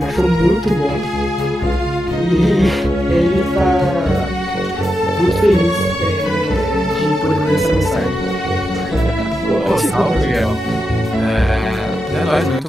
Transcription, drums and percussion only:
0.40 taiko
1.62 taiko
2.84 taiko
3.09 taiko low
3.58 taiko low
4.06 taiko
5.28 taiko
5.52 taiko low
6.01 taiko low
6.50 taiko
7.72 taiko
7.96 taiko low
8.46 taiko low
8.94 taiko
10.16 taiko
10.40 taiko low
10.89 taiko low
11.38 taiko

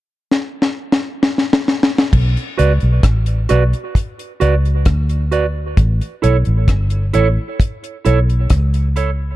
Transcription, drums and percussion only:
0.31 snare
0.62 snare
0.92 snare
1.23 snare
1.38 snare
1.53 snare
1.68 snare
1.83 snare
1.98 snare
2.13 kick, crash
2.37 closed hi-hat
2.59 closed hi-hat
2.80 closed hi-hat
3.03 kick, cross-stick, closed hi-hat
3.26 closed hi-hat
3.49 cross-stick, closed hi-hat
3.73 closed hi-hat
3.95 kick, closed hi-hat
4.19 closed hi-hat
4.41 closed hi-hat
4.65 closed hi-hat
4.85 kick, cross-stick, closed hi-hat
5.09 closed hi-hat
5.32 closed hi-hat
5.77 kick, closed hi-hat
6.01 closed hi-hat
6.24 closed hi-hat
6.45 closed hi-hat
6.68 kick, cross-stick, closed hi-hat
6.90 closed hi-hat
7.14 closed hi-hat
7.60 kick, closed hi-hat
7.84 closed hi-hat
8.05 closed hi-hat
8.30 closed hi-hat
8.50 kick, cross-stick, closed hi-hat
8.74 closed hi-hat
8.96 closed hi-hat

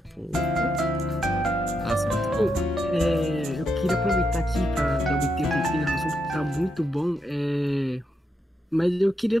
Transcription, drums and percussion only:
0.34 shaker
0.56 shaker
0.77 shaker
1.00 shaker
1.23 shaker
1.45 shaker
1.67 shaker
1.89 shaker
2.12 shaker
2.33 shaker
2.56 shaker
2.78 shaker
3.00 shaker
3.23 shaker
3.44 shaker
3.67 shaker
3.89 shaker
4.11 shaker
4.33 shaker
4.55 shaker
4.76 shaker
4.99 shaker
5.21 shaker
5.43 shaker
5.65 shaker
5.87 shaker
6.09 shaker
6.31 shaker
6.52 shaker
6.75 shaker
6.98 shaker
7.20 shaker

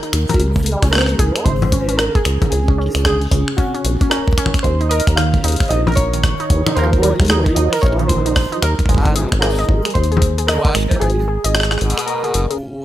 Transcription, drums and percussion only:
0.03 closed hi-hat
0.13 finger snap, closed hi-hat
0.29 closed hi-hat, low conga
0.34 kick
0.40 closed hi-hat
0.56 kick, closed hi-hat
0.63 closed hi-hat
0.66 closed hi-hat
0.72 closed hi-hat
0.82 finger snap, kick, closed hi-hat
0.93 cross-stick, closed hi-hat
0.95 cross-stick
0.98 cross-stick
1.01 cross-stick
1.06 cross-stick, closed hi-hat
1.19 kick, closed hi-hat
1.36 finger snap, closed hi-hat
1.46 kick, closed hi-hat
1.62 closed hi-hat, low conga
1.72 kick, closed hi-hat
1.89 closed hi-hat
1.99 cross-stick, closed hi-hat
2.15 kick, closed hi-hat
2.25 finger snap, closed hi-hat
2.42 kick, closed hi-hat, low conga
2.52 closed hi-hat
2.68 kick
2.95 finger snap, closed hi-hat
3.05 kick, cross-stick, closed hi-hat
3.21 closed hi-hat
3.31 kick, closed hi-hat
3.48 finger snap
3.58 kick, closed hi-hat
3.75 closed hi-hat
3.85 closed hi-hat
4.01 kick, closed hi-hat
4.11 cross-stick, closed hi-hat
4.28 kick
4.33 kick
4.38 finger snap, kick, closed hi-hat
4.46 finger snap, kick, low conga
4.54 finger snap, kick, closed hi-hat
4.59 finger snap
4.64 kick, closed hi-hat
4.81 closed hi-hat
4.91 closed hi-hat
5.00 closed hi-hat
5.07 finger snap, kick, closed hi-hat
5.17 cross-stick, closed hi-hat
5.34 kick, closed hi-hat
5.44 closed hi-hat
5.48 closed hi-hat
5.52 closed hi-hat
5.56 closed hi-hat
5.60 finger snap, kick, closed hi-hat
5.63 closed hi-hat
5.66 closed hi-hat
5.68 closed hi-hat
5.71 closed hi-hat
5.87 closed hi-hat, low conga
5.89 closed hi-hat
5.92 closed hi-hat
5.94 closed hi-hat
5.95 kick, closed hi-hat
5.97 closed hi-hat
6.13 closed hi-hat
6.24 kick, cross-stick, closed hi-hat
6.40 closed hi-hat
6.50 kick, closed hi-hat
6.67 finger snap, closed hi-hat, low conga
6.77 closed hi-hat
6.93 kick, closed hi-hat
7.03 closed hi-hat
7.20 finger snap, kick, closed hi-hat
7.21 closed hi-hat
7.25 closed hi-hat
7.26 closed hi-hat
7.28 cross-stick, closed hi-hat
7.30 closed hi-hat
7.46 kick, closed hi-hat
7.56 closed hi-hat
7.73 finger snap, closed hi-hat
7.83 kick, closed hi-hat
7.99 closed hi-hat
8.09 kick, closed hi-hat
8.26 closed hi-hat
8.36 kick, cross-stick, closed hi-hat
8.52 closed hi-hat
8.62 finger snap, closed hi-hat
8.79 kick, closed hi-hat
8.86 kick
8.89 kick, closed hi-hat
8.95 kick
8.98 kick
9.05 kick, closed hi-hat
9.16 closed hi-hat
9.32 finger snap, kick, closed hi-hat
9.42 cross-stick, closed hi-hat
9.59 closed hi-hat
9.69 kick
9.85 finger snap, closed hi-hat
9.90 closed hi-hat
9.95 kick, closed hi-hat
10.04 closed hi-hat
10.12 closed hi-hat
10.17 low conga
10.22 kick, closed hi-hat
10.38 closed hi-hat
10.48 cross-stick, closed hi-hat
10.65 kick, closed hi-hat
10.75 finger snap, closed hi-hat
10.91 kick, closed hi-hat
11.02 closed hi-hat
11.10 closed hi-hat
11.44 closed hi-hat
11.55 cross-stick, closed hi-hat
11.60 cross-stick
11.63 cross-stick
11.71 cross-stick, closed hi-hat
11.78 cross-stick, closed hi-hat
11.90 closed hi-hat
11.98 finger snap, closed hi-hat
12.08 closed hi-hat
12.24 closed hi-hat
12.34 closed hi-hat
12.51 closed hi-hat

